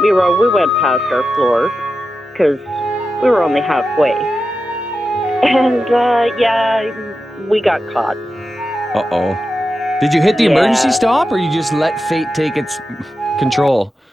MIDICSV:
0, 0, Header, 1, 4, 480
1, 0, Start_track
1, 0, Tempo, 500000
1, 13130, End_track
2, 0, Start_track
2, 0, Title_t, "Bansuri"
2, 0, Program_c, 0, 73
2, 0, Note_on_c, 0, 87, 87
2, 176, Note_on_c, 0, 85, 84
2, 190, Note_off_c, 0, 87, 0
2, 403, Note_on_c, 0, 87, 85
2, 417, Note_off_c, 0, 85, 0
2, 564, Note_off_c, 0, 87, 0
2, 570, Note_on_c, 0, 87, 86
2, 963, Note_on_c, 0, 85, 78
2, 977, Note_off_c, 0, 87, 0
2, 1939, Note_off_c, 0, 85, 0
2, 2556, Note_on_c, 0, 80, 79
2, 2851, Note_off_c, 0, 80, 0
2, 2870, Note_on_c, 0, 82, 60
2, 2933, Note_on_c, 0, 80, 86
2, 2947, Note_off_c, 0, 82, 0
2, 3203, Note_off_c, 0, 80, 0
2, 3209, Note_on_c, 0, 80, 61
2, 3271, Note_on_c, 0, 78, 86
2, 3286, Note_off_c, 0, 80, 0
2, 3709, Note_on_c, 0, 80, 89
2, 3724, Note_off_c, 0, 78, 0
2, 4072, Note_on_c, 0, 81, 87
2, 4086, Note_off_c, 0, 80, 0
2, 4216, Note_off_c, 0, 81, 0
2, 4216, Note_on_c, 0, 82, 87
2, 4476, Note_off_c, 0, 82, 0
2, 4481, Note_on_c, 0, 82, 89
2, 4738, Note_on_c, 0, 80, 87
2, 4752, Note_off_c, 0, 82, 0
2, 5024, Note_on_c, 0, 78, 85
2, 5038, Note_off_c, 0, 80, 0
2, 5541, Note_on_c, 0, 73, 77
2, 5556, Note_off_c, 0, 78, 0
2, 6926, Note_off_c, 0, 73, 0
2, 8240, Note_on_c, 0, 82, 83
2, 8393, Note_on_c, 0, 80, 76
2, 8408, Note_off_c, 0, 82, 0
2, 8515, Note_off_c, 0, 80, 0
2, 8521, Note_on_c, 0, 78, 71
2, 8621, Note_on_c, 0, 80, 75
2, 8636, Note_off_c, 0, 78, 0
2, 8732, Note_off_c, 0, 80, 0
2, 8738, Note_on_c, 0, 78, 74
2, 8874, Note_on_c, 0, 80, 72
2, 8888, Note_off_c, 0, 78, 0
2, 9106, Note_on_c, 0, 78, 78
2, 9120, Note_off_c, 0, 80, 0
2, 9389, Note_off_c, 0, 78, 0
2, 9395, Note_on_c, 0, 78, 84
2, 9957, Note_on_c, 0, 75, 77
2, 9971, Note_off_c, 0, 78, 0
2, 10337, Note_on_c, 0, 78, 84
2, 10351, Note_off_c, 0, 75, 0
2, 10786, Note_on_c, 0, 80, 80
2, 10800, Note_off_c, 0, 78, 0
2, 12268, Note_off_c, 0, 80, 0
2, 12652, Note_on_c, 0, 80, 90
2, 12989, Note_on_c, 0, 78, 94
2, 13003, Note_off_c, 0, 80, 0
2, 13130, Note_off_c, 0, 78, 0
2, 13130, End_track
3, 0, Start_track
3, 0, Title_t, "Sarangi"
3, 0, Program_c, 1, 110
3, 0, Note_on_c, 1, 75, 63
3, 308, Note_on_c, 1, 73, 64
3, 323, Note_off_c, 1, 75, 0
3, 710, Note_off_c, 1, 73, 0
3, 715, Note_on_c, 1, 75, 61
3, 1104, Note_on_c, 1, 73, 53
3, 1118, Note_off_c, 1, 75, 0
3, 2063, Note_off_c, 1, 73, 0
3, 2672, Note_on_c, 1, 68, 56
3, 3025, Note_off_c, 1, 68, 0
3, 3049, Note_on_c, 1, 68, 59
3, 3396, Note_on_c, 1, 66, 58
3, 3410, Note_off_c, 1, 68, 0
3, 3844, Note_on_c, 1, 68, 62
3, 3858, Note_off_c, 1, 66, 0
3, 4201, Note_on_c, 1, 70, 64
3, 4216, Note_off_c, 1, 68, 0
3, 4601, Note_off_c, 1, 70, 0
3, 4606, Note_on_c, 1, 70, 55
3, 4859, Note_on_c, 1, 68, 61
3, 4874, Note_off_c, 1, 70, 0
3, 5148, Note_on_c, 1, 66, 64
3, 5162, Note_off_c, 1, 68, 0
3, 5664, Note_on_c, 1, 61, 57
3, 5678, Note_off_c, 1, 66, 0
3, 7041, Note_off_c, 1, 61, 0
3, 13130, End_track
4, 0, Start_track
4, 0, Title_t, "Tanpura"
4, 0, Program_c, 2, 104
4, 0, Note_on_c, 2, 37, 52
4, 0, Note_on_c, 2, 44, 51
4, 0, Note_on_c, 2, 49, 50
4, 166, Note_off_c, 2, 44, 0
4, 166, Note_on_c, 2, 44, 57
4, 753, Note_off_c, 2, 49, 0
4, 757, Note_on_c, 2, 49, 58
4, 1358, Note_off_c, 2, 49, 0
4, 1358, Note_on_c, 2, 49, 54
4, 1945, Note_off_c, 2, 37, 0
4, 1948, Note_on_c, 2, 37, 51
4, 2542, Note_off_c, 2, 44, 0
4, 2546, Note_on_c, 2, 44, 56
4, 3137, Note_off_c, 2, 49, 0
4, 3137, Note_on_c, 2, 49, 54
4, 3734, Note_off_c, 2, 49, 0
4, 3734, Note_on_c, 2, 49, 54
4, 4322, Note_off_c, 2, 37, 0
4, 4326, Note_on_c, 2, 37, 59
4, 4926, Note_off_c, 2, 44, 0
4, 4930, Note_on_c, 2, 44, 61
4, 5528, Note_off_c, 2, 49, 0
4, 5528, Note_on_c, 2, 49, 58
4, 6116, Note_off_c, 2, 49, 0
4, 6116, Note_on_c, 2, 49, 59
4, 6714, Note_off_c, 2, 37, 0
4, 6718, Note_on_c, 2, 37, 55
4, 7305, Note_off_c, 2, 44, 0
4, 7309, Note_on_c, 2, 44, 61
4, 7904, Note_off_c, 2, 49, 0
4, 7904, Note_on_c, 2, 49, 61
4, 8029, Note_off_c, 2, 44, 0
4, 8029, Note_on_c, 2, 44, 52
4, 8612, Note_off_c, 2, 49, 0
4, 8612, Note_on_c, 2, 49, 54
4, 9210, Note_off_c, 2, 49, 0
4, 9210, Note_on_c, 2, 49, 51
4, 9795, Note_off_c, 2, 37, 0
4, 9799, Note_on_c, 2, 37, 53
4, 10401, Note_off_c, 2, 44, 0
4, 10401, Note_on_c, 2, 44, 51
4, 11000, Note_off_c, 2, 49, 0
4, 11004, Note_on_c, 2, 49, 57
4, 11595, Note_off_c, 2, 49, 0
4, 11595, Note_on_c, 2, 49, 52
4, 12182, Note_off_c, 2, 37, 0
4, 12186, Note_on_c, 2, 37, 51
4, 12785, Note_off_c, 2, 44, 0
4, 12789, Note_on_c, 2, 44, 54
4, 13130, Note_off_c, 2, 37, 0
4, 13130, Note_off_c, 2, 44, 0
4, 13130, Note_off_c, 2, 49, 0
4, 13130, End_track
0, 0, End_of_file